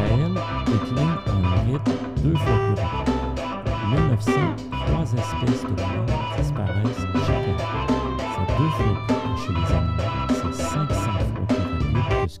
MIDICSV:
0, 0, Header, 1, 8, 480
1, 0, Start_track
1, 0, Tempo, 602410
1, 49, Time_signature, 4, 2, 24, 8
1, 9771, End_track
2, 0, Start_track
2, 0, Title_t, "Lead electric guitar"
2, 0, Program_c, 0, 29
2, 0, Note_on_c, 0, 74, 92
2, 1212, Note_off_c, 0, 74, 0
2, 5313, Note_on_c, 0, 78, 99
2, 5379, Note_off_c, 0, 78, 0
2, 5553, Note_on_c, 0, 76, 93
2, 5798, Note_on_c, 0, 74, 105
2, 5805, Note_off_c, 0, 76, 0
2, 6169, Note_off_c, 0, 74, 0
2, 6172, Note_on_c, 0, 72, 86
2, 6525, Note_on_c, 0, 69, 78
2, 6534, Note_off_c, 0, 72, 0
2, 6764, Note_on_c, 0, 72, 82
2, 6771, Note_off_c, 0, 69, 0
2, 7000, Note_off_c, 0, 72, 0
2, 7003, Note_on_c, 0, 74, 102
2, 7346, Note_off_c, 0, 74, 0
2, 7346, Note_on_c, 0, 72, 102
2, 7452, Note_off_c, 0, 72, 0
2, 7483, Note_on_c, 0, 76, 96
2, 8895, Note_off_c, 0, 76, 0
2, 9171, Note_on_c, 0, 76, 115
2, 9414, Note_off_c, 0, 76, 0
2, 9417, Note_on_c, 0, 74, 90
2, 9481, Note_off_c, 0, 74, 0
2, 9650, Note_on_c, 0, 72, 96
2, 9771, Note_off_c, 0, 72, 0
2, 9771, End_track
3, 0, Start_track
3, 0, Title_t, "Tenor saxophone"
3, 0, Program_c, 1, 66
3, 1964, Note_on_c, 1, 67, 118
3, 2156, Note_off_c, 1, 67, 0
3, 2334, Note_on_c, 1, 69, 92
3, 2422, Note_off_c, 1, 69, 0
3, 2448, Note_on_c, 1, 69, 103
3, 2638, Note_off_c, 1, 69, 0
3, 3166, Note_on_c, 1, 67, 84
3, 3241, Note_off_c, 1, 67, 0
3, 3409, Note_on_c, 1, 67, 112
3, 3598, Note_off_c, 1, 67, 0
3, 5798, Note_on_c, 1, 67, 102
3, 5992, Note_off_c, 1, 67, 0
3, 6167, Note_on_c, 1, 69, 93
3, 6258, Note_off_c, 1, 69, 0
3, 6279, Note_on_c, 1, 69, 100
3, 6472, Note_off_c, 1, 69, 0
3, 7008, Note_on_c, 1, 67, 87
3, 7083, Note_off_c, 1, 67, 0
3, 7246, Note_on_c, 1, 69, 101
3, 7437, Note_off_c, 1, 69, 0
3, 9643, Note_on_c, 1, 67, 121
3, 9771, Note_off_c, 1, 67, 0
3, 9771, End_track
4, 0, Start_track
4, 0, Title_t, "Overdriven electric guitar"
4, 0, Program_c, 2, 29
4, 0, Note_on_c, 2, 55, 56
4, 0, Note_on_c, 2, 60, 69
4, 0, Note_on_c, 2, 64, 69
4, 0, Note_on_c, 2, 71, 73
4, 97, Note_off_c, 2, 71, 0
4, 100, Note_off_c, 2, 64, 0
4, 103, Note_off_c, 2, 60, 0
4, 105, Note_off_c, 2, 55, 0
4, 286, Note_on_c, 2, 55, 82
4, 289, Note_on_c, 2, 60, 88
4, 298, Note_on_c, 2, 64, 96
4, 300, Note_on_c, 2, 71, 88
4, 458, Note_off_c, 2, 55, 0
4, 460, Note_off_c, 2, 60, 0
4, 464, Note_off_c, 2, 64, 0
4, 465, Note_off_c, 2, 71, 0
4, 769, Note_on_c, 2, 55, 77
4, 771, Note_on_c, 2, 60, 83
4, 776, Note_on_c, 2, 64, 92
4, 782, Note_on_c, 2, 71, 102
4, 895, Note_off_c, 2, 71, 0
4, 896, Note_off_c, 2, 64, 0
4, 903, Note_off_c, 2, 60, 0
4, 939, Note_off_c, 2, 55, 0
4, 1144, Note_on_c, 2, 71, 73
4, 1152, Note_on_c, 2, 64, 68
4, 1157, Note_on_c, 2, 60, 79
4, 1160, Note_on_c, 2, 55, 68
4, 1253, Note_off_c, 2, 55, 0
4, 1258, Note_off_c, 2, 60, 0
4, 1262, Note_off_c, 2, 64, 0
4, 1263, Note_off_c, 2, 71, 0
4, 1873, Note_on_c, 2, 64, 64
4, 1874, Note_on_c, 2, 71, 83
4, 1880, Note_on_c, 2, 60, 59
4, 1889, Note_on_c, 2, 55, 62
4, 2025, Note_off_c, 2, 64, 0
4, 2025, Note_off_c, 2, 71, 0
4, 2028, Note_off_c, 2, 60, 0
4, 2033, Note_off_c, 2, 55, 0
4, 2210, Note_on_c, 2, 55, 78
4, 2213, Note_on_c, 2, 60, 89
4, 2219, Note_on_c, 2, 64, 88
4, 2222, Note_on_c, 2, 71, 85
4, 2378, Note_off_c, 2, 55, 0
4, 2380, Note_off_c, 2, 60, 0
4, 2383, Note_off_c, 2, 64, 0
4, 2385, Note_off_c, 2, 71, 0
4, 2684, Note_on_c, 2, 55, 96
4, 2690, Note_on_c, 2, 60, 97
4, 2694, Note_on_c, 2, 64, 87
4, 2698, Note_on_c, 2, 71, 101
4, 2800, Note_off_c, 2, 71, 0
4, 2807, Note_off_c, 2, 64, 0
4, 2812, Note_off_c, 2, 60, 0
4, 2855, Note_off_c, 2, 55, 0
4, 2912, Note_on_c, 2, 55, 88
4, 2920, Note_on_c, 2, 60, 87
4, 2922, Note_on_c, 2, 64, 100
4, 2933, Note_on_c, 2, 71, 106
4, 3139, Note_off_c, 2, 55, 0
4, 3143, Note_off_c, 2, 60, 0
4, 3144, Note_off_c, 2, 64, 0
4, 3149, Note_off_c, 2, 71, 0
4, 3764, Note_on_c, 2, 71, 71
4, 3769, Note_on_c, 2, 64, 72
4, 3776, Note_on_c, 2, 60, 65
4, 3779, Note_on_c, 2, 55, 56
4, 3929, Note_off_c, 2, 71, 0
4, 3932, Note_off_c, 2, 64, 0
4, 3935, Note_off_c, 2, 60, 0
4, 3937, Note_off_c, 2, 55, 0
4, 4124, Note_on_c, 2, 54, 70
4, 4129, Note_on_c, 2, 60, 76
4, 4133, Note_on_c, 2, 64, 75
4, 4136, Note_on_c, 2, 71, 86
4, 4295, Note_off_c, 2, 54, 0
4, 4297, Note_off_c, 2, 60, 0
4, 4299, Note_off_c, 2, 64, 0
4, 4300, Note_off_c, 2, 71, 0
4, 4602, Note_on_c, 2, 54, 82
4, 4613, Note_on_c, 2, 60, 89
4, 4616, Note_on_c, 2, 64, 96
4, 4619, Note_on_c, 2, 71, 99
4, 4726, Note_off_c, 2, 71, 0
4, 4733, Note_off_c, 2, 64, 0
4, 4739, Note_off_c, 2, 60, 0
4, 4774, Note_off_c, 2, 54, 0
4, 4846, Note_on_c, 2, 53, 73
4, 4851, Note_on_c, 2, 59, 71
4, 4858, Note_on_c, 2, 63, 83
4, 4860, Note_on_c, 2, 70, 87
4, 4934, Note_off_c, 2, 53, 0
4, 4934, Note_on_c, 2, 54, 73
4, 4939, Note_off_c, 2, 59, 0
4, 4939, Note_on_c, 2, 60, 71
4, 4946, Note_off_c, 2, 63, 0
4, 4946, Note_on_c, 2, 64, 83
4, 4948, Note_off_c, 2, 70, 0
4, 4948, Note_on_c, 2, 71, 87
4, 5065, Note_off_c, 2, 54, 0
4, 5068, Note_off_c, 2, 60, 0
4, 5071, Note_off_c, 2, 64, 0
4, 5073, Note_off_c, 2, 71, 0
4, 5699, Note_on_c, 2, 71, 78
4, 5701, Note_on_c, 2, 64, 71
4, 5709, Note_on_c, 2, 60, 66
4, 5713, Note_on_c, 2, 54, 61
4, 5857, Note_off_c, 2, 71, 0
4, 5858, Note_off_c, 2, 64, 0
4, 5862, Note_off_c, 2, 60, 0
4, 5864, Note_off_c, 2, 54, 0
4, 6048, Note_on_c, 2, 55, 73
4, 6053, Note_on_c, 2, 60, 74
4, 6058, Note_on_c, 2, 64, 88
4, 6062, Note_on_c, 2, 71, 81
4, 6217, Note_off_c, 2, 55, 0
4, 6219, Note_off_c, 2, 60, 0
4, 6222, Note_off_c, 2, 64, 0
4, 6224, Note_off_c, 2, 71, 0
4, 6522, Note_on_c, 2, 55, 80
4, 6527, Note_on_c, 2, 60, 89
4, 6532, Note_on_c, 2, 64, 98
4, 6539, Note_on_c, 2, 71, 93
4, 6646, Note_off_c, 2, 71, 0
4, 6650, Note_off_c, 2, 64, 0
4, 6655, Note_off_c, 2, 60, 0
4, 6694, Note_off_c, 2, 55, 0
4, 6761, Note_on_c, 2, 55, 81
4, 6766, Note_on_c, 2, 60, 77
4, 6768, Note_on_c, 2, 64, 80
4, 6776, Note_on_c, 2, 71, 83
4, 6984, Note_off_c, 2, 55, 0
4, 6986, Note_off_c, 2, 60, 0
4, 6988, Note_off_c, 2, 64, 0
4, 6992, Note_off_c, 2, 71, 0
4, 7612, Note_on_c, 2, 71, 72
4, 7617, Note_on_c, 2, 64, 70
4, 7620, Note_on_c, 2, 60, 63
4, 7624, Note_on_c, 2, 55, 64
4, 7775, Note_off_c, 2, 71, 0
4, 7777, Note_off_c, 2, 64, 0
4, 7779, Note_off_c, 2, 60, 0
4, 7781, Note_off_c, 2, 55, 0
4, 7955, Note_on_c, 2, 55, 93
4, 7962, Note_on_c, 2, 60, 83
4, 7966, Note_on_c, 2, 64, 90
4, 7969, Note_on_c, 2, 71, 92
4, 8132, Note_off_c, 2, 55, 0
4, 8136, Note_off_c, 2, 60, 0
4, 8138, Note_off_c, 2, 64, 0
4, 8139, Note_off_c, 2, 71, 0
4, 8437, Note_on_c, 2, 55, 98
4, 8442, Note_on_c, 2, 60, 91
4, 8444, Note_on_c, 2, 64, 95
4, 8453, Note_on_c, 2, 71, 96
4, 8558, Note_off_c, 2, 71, 0
4, 8562, Note_off_c, 2, 64, 0
4, 8566, Note_off_c, 2, 60, 0
4, 8614, Note_off_c, 2, 55, 0
4, 8686, Note_on_c, 2, 55, 88
4, 8691, Note_on_c, 2, 60, 74
4, 8696, Note_on_c, 2, 64, 88
4, 8700, Note_on_c, 2, 71, 85
4, 8909, Note_off_c, 2, 55, 0
4, 8911, Note_off_c, 2, 60, 0
4, 8914, Note_off_c, 2, 64, 0
4, 8916, Note_off_c, 2, 71, 0
4, 9522, Note_on_c, 2, 71, 77
4, 9526, Note_on_c, 2, 64, 73
4, 9531, Note_on_c, 2, 60, 73
4, 9535, Note_on_c, 2, 55, 65
4, 9693, Note_off_c, 2, 71, 0
4, 9695, Note_off_c, 2, 64, 0
4, 9698, Note_off_c, 2, 60, 0
4, 9700, Note_off_c, 2, 55, 0
4, 9771, End_track
5, 0, Start_track
5, 0, Title_t, "Fingered electric bass"
5, 0, Program_c, 3, 33
5, 52, Note_on_c, 3, 33, 106
5, 164, Note_off_c, 3, 33, 0
5, 411, Note_on_c, 3, 36, 89
5, 514, Note_off_c, 3, 36, 0
5, 759, Note_on_c, 3, 40, 84
5, 876, Note_off_c, 3, 40, 0
5, 1005, Note_on_c, 3, 43, 93
5, 1119, Note_off_c, 3, 43, 0
5, 1248, Note_on_c, 3, 45, 103
5, 1360, Note_off_c, 3, 45, 0
5, 1726, Note_on_c, 3, 38, 99
5, 1839, Note_off_c, 3, 38, 0
5, 1846, Note_on_c, 3, 31, 91
5, 1964, Note_off_c, 3, 31, 0
5, 1964, Note_on_c, 3, 33, 106
5, 2178, Note_off_c, 3, 33, 0
5, 2328, Note_on_c, 3, 36, 83
5, 2430, Note_off_c, 3, 36, 0
5, 2435, Note_on_c, 3, 36, 96
5, 2653, Note_off_c, 3, 36, 0
5, 2921, Note_on_c, 3, 33, 101
5, 3035, Note_off_c, 3, 33, 0
5, 3164, Note_on_c, 3, 45, 106
5, 3277, Note_off_c, 3, 45, 0
5, 3520, Note_on_c, 3, 33, 85
5, 3625, Note_off_c, 3, 33, 0
5, 3763, Note_on_c, 3, 36, 95
5, 3883, Note_off_c, 3, 36, 0
5, 3883, Note_on_c, 3, 38, 107
5, 3996, Note_off_c, 3, 38, 0
5, 4243, Note_on_c, 3, 40, 90
5, 4347, Note_off_c, 3, 40, 0
5, 4601, Note_on_c, 3, 42, 88
5, 4715, Note_off_c, 3, 42, 0
5, 4841, Note_on_c, 3, 45, 84
5, 4955, Note_off_c, 3, 45, 0
5, 5084, Note_on_c, 3, 50, 100
5, 5196, Note_off_c, 3, 50, 0
5, 5563, Note_on_c, 3, 42, 99
5, 5676, Note_off_c, 3, 42, 0
5, 5696, Note_on_c, 3, 31, 85
5, 5794, Note_off_c, 3, 31, 0
5, 5804, Note_on_c, 3, 33, 94
5, 6018, Note_off_c, 3, 33, 0
5, 6169, Note_on_c, 3, 36, 88
5, 6270, Note_off_c, 3, 36, 0
5, 6282, Note_on_c, 3, 36, 89
5, 6497, Note_off_c, 3, 36, 0
5, 6764, Note_on_c, 3, 33, 94
5, 6877, Note_off_c, 3, 33, 0
5, 7005, Note_on_c, 3, 45, 97
5, 7118, Note_off_c, 3, 45, 0
5, 7369, Note_on_c, 3, 33, 91
5, 7471, Note_off_c, 3, 33, 0
5, 7604, Note_on_c, 3, 31, 85
5, 7708, Note_off_c, 3, 31, 0
5, 7724, Note_on_c, 3, 33, 105
5, 7838, Note_off_c, 3, 33, 0
5, 8083, Note_on_c, 3, 36, 78
5, 8188, Note_off_c, 3, 36, 0
5, 8442, Note_on_c, 3, 40, 88
5, 8558, Note_off_c, 3, 40, 0
5, 8681, Note_on_c, 3, 43, 106
5, 8798, Note_off_c, 3, 43, 0
5, 8925, Note_on_c, 3, 45, 103
5, 9040, Note_off_c, 3, 45, 0
5, 9406, Note_on_c, 3, 38, 93
5, 9522, Note_off_c, 3, 38, 0
5, 9530, Note_on_c, 3, 31, 78
5, 9646, Note_off_c, 3, 31, 0
5, 9646, Note_on_c, 3, 33, 105
5, 9771, Note_off_c, 3, 33, 0
5, 9771, End_track
6, 0, Start_track
6, 0, Title_t, "Muted fingered electric bass strokes"
6, 652, Note_on_c, 9, 29, 44
6, 732, Note_off_c, 9, 29, 0
6, 3399, Note_on_c, 9, 29, 42
6, 3479, Note_off_c, 9, 29, 0
6, 4487, Note_on_c, 9, 29, 42
6, 4567, Note_off_c, 9, 29, 0
6, 7242, Note_on_c, 9, 29, 38
6, 7322, Note_off_c, 9, 29, 0
6, 8328, Note_on_c, 9, 29, 44
6, 8407, Note_off_c, 9, 29, 0
6, 9771, End_track
7, 0, Start_track
7, 0, Title_t, "Muted overdriven electric guitar strokes"
7, 651, Note_on_c, 9, 29, 49
7, 730, Note_off_c, 9, 29, 0
7, 905, Note_on_c, 9, 29, 43
7, 984, Note_off_c, 9, 29, 0
7, 1019, Note_on_c, 9, 29, 41
7, 1099, Note_off_c, 9, 29, 0
7, 1263, Note_on_c, 9, 29, 53
7, 1342, Note_off_c, 9, 29, 0
7, 1388, Note_on_c, 9, 29, 49
7, 1468, Note_off_c, 9, 29, 0
7, 1507, Note_on_c, 9, 29, 34
7, 1587, Note_off_c, 9, 29, 0
7, 1627, Note_on_c, 9, 29, 54
7, 1706, Note_off_c, 9, 29, 0
7, 2573, Note_on_c, 9, 29, 41
7, 2653, Note_off_c, 9, 29, 0
7, 2809, Note_on_c, 9, 29, 47
7, 2889, Note_off_c, 9, 29, 0
7, 3158, Note_on_c, 9, 29, 40
7, 3238, Note_off_c, 9, 29, 0
7, 3286, Note_on_c, 9, 29, 39
7, 3366, Note_off_c, 9, 29, 0
7, 3399, Note_on_c, 9, 29, 44
7, 3479, Note_off_c, 9, 29, 0
7, 3528, Note_on_c, 9, 29, 47
7, 3608, Note_off_c, 9, 29, 0
7, 4500, Note_on_c, 9, 29, 50
7, 4580, Note_off_c, 9, 29, 0
7, 4736, Note_on_c, 9, 29, 38
7, 4816, Note_off_c, 9, 29, 0
7, 5093, Note_on_c, 9, 29, 41
7, 5173, Note_off_c, 9, 29, 0
7, 5225, Note_on_c, 9, 29, 47
7, 5304, Note_off_c, 9, 29, 0
7, 5327, Note_on_c, 9, 29, 31
7, 5407, Note_off_c, 9, 29, 0
7, 5457, Note_on_c, 9, 29, 47
7, 5537, Note_off_c, 9, 29, 0
7, 6412, Note_on_c, 9, 29, 37
7, 6492, Note_off_c, 9, 29, 0
7, 6655, Note_on_c, 9, 29, 36
7, 6735, Note_off_c, 9, 29, 0
7, 7003, Note_on_c, 9, 29, 41
7, 7083, Note_off_c, 9, 29, 0
7, 7135, Note_on_c, 9, 29, 44
7, 7215, Note_off_c, 9, 29, 0
7, 7242, Note_on_c, 9, 29, 44
7, 7322, Note_off_c, 9, 29, 0
7, 7369, Note_on_c, 9, 29, 46
7, 7449, Note_off_c, 9, 29, 0
7, 8325, Note_on_c, 9, 29, 47
7, 8404, Note_off_c, 9, 29, 0
7, 8568, Note_on_c, 9, 29, 47
7, 8647, Note_off_c, 9, 29, 0
7, 8922, Note_on_c, 9, 29, 51
7, 9001, Note_off_c, 9, 29, 0
7, 9049, Note_on_c, 9, 29, 45
7, 9129, Note_off_c, 9, 29, 0
7, 9156, Note_on_c, 9, 29, 40
7, 9236, Note_off_c, 9, 29, 0
7, 9282, Note_on_c, 9, 29, 41
7, 9362, Note_off_c, 9, 29, 0
7, 9771, End_track
8, 0, Start_track
8, 0, Title_t, "Drums"
8, 51, Note_on_c, 9, 36, 107
8, 52, Note_on_c, 9, 42, 81
8, 131, Note_off_c, 9, 36, 0
8, 132, Note_off_c, 9, 42, 0
8, 289, Note_on_c, 9, 42, 58
8, 369, Note_off_c, 9, 42, 0
8, 529, Note_on_c, 9, 42, 92
8, 536, Note_on_c, 9, 38, 115
8, 536, Note_on_c, 9, 39, 105
8, 609, Note_off_c, 9, 42, 0
8, 615, Note_off_c, 9, 38, 0
8, 615, Note_off_c, 9, 39, 0
8, 769, Note_on_c, 9, 42, 91
8, 849, Note_off_c, 9, 42, 0
8, 1008, Note_on_c, 9, 36, 78
8, 1010, Note_on_c, 9, 42, 84
8, 1088, Note_off_c, 9, 36, 0
8, 1090, Note_off_c, 9, 42, 0
8, 1247, Note_on_c, 9, 42, 77
8, 1249, Note_on_c, 9, 36, 105
8, 1326, Note_off_c, 9, 42, 0
8, 1328, Note_off_c, 9, 36, 0
8, 1481, Note_on_c, 9, 42, 83
8, 1487, Note_on_c, 9, 38, 122
8, 1487, Note_on_c, 9, 39, 97
8, 1561, Note_off_c, 9, 42, 0
8, 1566, Note_off_c, 9, 38, 0
8, 1566, Note_off_c, 9, 39, 0
8, 1726, Note_on_c, 9, 36, 83
8, 1728, Note_on_c, 9, 42, 66
8, 1805, Note_off_c, 9, 36, 0
8, 1807, Note_off_c, 9, 42, 0
8, 1964, Note_on_c, 9, 36, 101
8, 1964, Note_on_c, 9, 42, 72
8, 2043, Note_off_c, 9, 42, 0
8, 2044, Note_off_c, 9, 36, 0
8, 2201, Note_on_c, 9, 42, 61
8, 2280, Note_off_c, 9, 42, 0
8, 2441, Note_on_c, 9, 42, 96
8, 2447, Note_on_c, 9, 38, 111
8, 2447, Note_on_c, 9, 39, 95
8, 2520, Note_off_c, 9, 42, 0
8, 2527, Note_off_c, 9, 38, 0
8, 2527, Note_off_c, 9, 39, 0
8, 2682, Note_on_c, 9, 42, 88
8, 2761, Note_off_c, 9, 42, 0
8, 2921, Note_on_c, 9, 36, 73
8, 2922, Note_on_c, 9, 42, 79
8, 3001, Note_off_c, 9, 36, 0
8, 3002, Note_off_c, 9, 42, 0
8, 3161, Note_on_c, 9, 42, 67
8, 3163, Note_on_c, 9, 36, 98
8, 3241, Note_off_c, 9, 42, 0
8, 3243, Note_off_c, 9, 36, 0
8, 3401, Note_on_c, 9, 42, 92
8, 3407, Note_on_c, 9, 38, 123
8, 3407, Note_on_c, 9, 39, 87
8, 3481, Note_off_c, 9, 42, 0
8, 3486, Note_off_c, 9, 38, 0
8, 3486, Note_off_c, 9, 39, 0
8, 3648, Note_on_c, 9, 42, 57
8, 3727, Note_off_c, 9, 42, 0
8, 3882, Note_on_c, 9, 36, 117
8, 3882, Note_on_c, 9, 42, 84
8, 3962, Note_off_c, 9, 36, 0
8, 3962, Note_off_c, 9, 42, 0
8, 4120, Note_on_c, 9, 42, 70
8, 4199, Note_off_c, 9, 42, 0
8, 4360, Note_on_c, 9, 42, 98
8, 4366, Note_on_c, 9, 38, 124
8, 4366, Note_on_c, 9, 39, 94
8, 4439, Note_off_c, 9, 42, 0
8, 4446, Note_off_c, 9, 38, 0
8, 4446, Note_off_c, 9, 39, 0
8, 4602, Note_on_c, 9, 42, 87
8, 4682, Note_off_c, 9, 42, 0
8, 4843, Note_on_c, 9, 36, 82
8, 4844, Note_on_c, 9, 42, 83
8, 4922, Note_off_c, 9, 36, 0
8, 4924, Note_off_c, 9, 42, 0
8, 5082, Note_on_c, 9, 42, 74
8, 5085, Note_on_c, 9, 36, 101
8, 5162, Note_off_c, 9, 42, 0
8, 5164, Note_off_c, 9, 36, 0
8, 5452, Note_on_c, 9, 38, 59
8, 5532, Note_off_c, 9, 38, 0
8, 5693, Note_on_c, 9, 38, 95
8, 5773, Note_off_c, 9, 38, 0
8, 5803, Note_on_c, 9, 49, 71
8, 5805, Note_on_c, 9, 36, 113
8, 5811, Note_on_c, 9, 56, 80
8, 5883, Note_off_c, 9, 49, 0
8, 5885, Note_off_c, 9, 36, 0
8, 5891, Note_off_c, 9, 56, 0
8, 6041, Note_on_c, 9, 42, 64
8, 6121, Note_off_c, 9, 42, 0
8, 6279, Note_on_c, 9, 56, 77
8, 6282, Note_on_c, 9, 42, 94
8, 6289, Note_on_c, 9, 38, 111
8, 6289, Note_on_c, 9, 39, 103
8, 6359, Note_off_c, 9, 56, 0
8, 6362, Note_off_c, 9, 42, 0
8, 6368, Note_off_c, 9, 38, 0
8, 6368, Note_off_c, 9, 39, 0
8, 6522, Note_on_c, 9, 42, 92
8, 6602, Note_off_c, 9, 42, 0
8, 6760, Note_on_c, 9, 56, 68
8, 6764, Note_on_c, 9, 36, 86
8, 6765, Note_on_c, 9, 42, 80
8, 6840, Note_off_c, 9, 56, 0
8, 6844, Note_off_c, 9, 36, 0
8, 6844, Note_off_c, 9, 42, 0
8, 7006, Note_on_c, 9, 36, 103
8, 7007, Note_on_c, 9, 42, 72
8, 7086, Note_off_c, 9, 36, 0
8, 7086, Note_off_c, 9, 42, 0
8, 7242, Note_on_c, 9, 42, 94
8, 7242, Note_on_c, 9, 56, 93
8, 7247, Note_on_c, 9, 38, 125
8, 7247, Note_on_c, 9, 39, 97
8, 7321, Note_off_c, 9, 56, 0
8, 7322, Note_off_c, 9, 42, 0
8, 7327, Note_off_c, 9, 38, 0
8, 7327, Note_off_c, 9, 39, 0
8, 7488, Note_on_c, 9, 42, 66
8, 7568, Note_off_c, 9, 42, 0
8, 7721, Note_on_c, 9, 42, 78
8, 7723, Note_on_c, 9, 36, 117
8, 7729, Note_on_c, 9, 56, 71
8, 7800, Note_off_c, 9, 42, 0
8, 7803, Note_off_c, 9, 36, 0
8, 7809, Note_off_c, 9, 56, 0
8, 7960, Note_on_c, 9, 42, 68
8, 8040, Note_off_c, 9, 42, 0
8, 8199, Note_on_c, 9, 42, 96
8, 8199, Note_on_c, 9, 56, 73
8, 8205, Note_on_c, 9, 38, 126
8, 8205, Note_on_c, 9, 39, 104
8, 8278, Note_off_c, 9, 42, 0
8, 8279, Note_off_c, 9, 56, 0
8, 8285, Note_off_c, 9, 38, 0
8, 8285, Note_off_c, 9, 39, 0
8, 8439, Note_on_c, 9, 42, 97
8, 8519, Note_off_c, 9, 42, 0
8, 8682, Note_on_c, 9, 56, 63
8, 8683, Note_on_c, 9, 36, 79
8, 8683, Note_on_c, 9, 42, 78
8, 8762, Note_off_c, 9, 56, 0
8, 8763, Note_off_c, 9, 36, 0
8, 8763, Note_off_c, 9, 42, 0
8, 8926, Note_on_c, 9, 36, 97
8, 8926, Note_on_c, 9, 42, 74
8, 9005, Note_off_c, 9, 42, 0
8, 9006, Note_off_c, 9, 36, 0
8, 9159, Note_on_c, 9, 42, 98
8, 9164, Note_on_c, 9, 38, 125
8, 9164, Note_on_c, 9, 39, 93
8, 9167, Note_on_c, 9, 56, 96
8, 9239, Note_off_c, 9, 42, 0
8, 9244, Note_off_c, 9, 38, 0
8, 9244, Note_off_c, 9, 39, 0
8, 9246, Note_off_c, 9, 56, 0
8, 9406, Note_on_c, 9, 36, 89
8, 9407, Note_on_c, 9, 42, 61
8, 9486, Note_off_c, 9, 36, 0
8, 9487, Note_off_c, 9, 42, 0
8, 9647, Note_on_c, 9, 36, 114
8, 9647, Note_on_c, 9, 42, 74
8, 9651, Note_on_c, 9, 56, 78
8, 9727, Note_off_c, 9, 36, 0
8, 9727, Note_off_c, 9, 42, 0
8, 9731, Note_off_c, 9, 56, 0
8, 9771, End_track
0, 0, End_of_file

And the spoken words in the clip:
elles, déclinent à un rythme deux fois plus rapide. Depuis 1900, trois espèces de plantes disparaissent chaque année. C'est deux fois plus que chez les animaux, c'est 500 fois plus rapide que ce